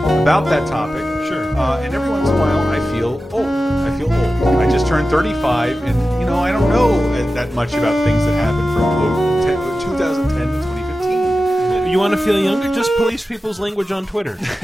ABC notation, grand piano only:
X:1
M:6/8
L:1/8
Q:3/8=55
K:D#m
V:1 name="Grand piano"
[D,F,CAe]6 | [F,G,A,CE]6 | [C,D,F,CAe]6 | [F,G,A,=D=E^E]6 |
[E,F,A,CDe]6 | z6 |]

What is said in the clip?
about that topic. Sure. Uh, and every once in a while, I feel old. I feel old. I just turned 35, and you know I don't know uh, that much about things that happened from oh, 2010 to 2015. You want to feel younger? Just police people's language on Twitter.